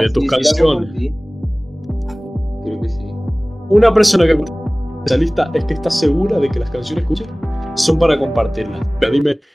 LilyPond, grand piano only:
\new Staff \with { instrumentName = "Grand piano" } { \time 4/4 \key g \major \tempo 4 = 130 <g b d' g'>8. <g b d' g'>2.~ <g b d' g'>16 | <g b d' g'>8. <g b d' g'>2.~ <g b d' g'>16 | <g b d' g'>8. <g b d' g'>2.~ <g b d' g'>16 | <g b d' g'>8. <g b d' g'>2.~ <g b d' g'>16 |
<g b e' g'>8. <g b e' g'>2.~ <g b e' g'>16 | }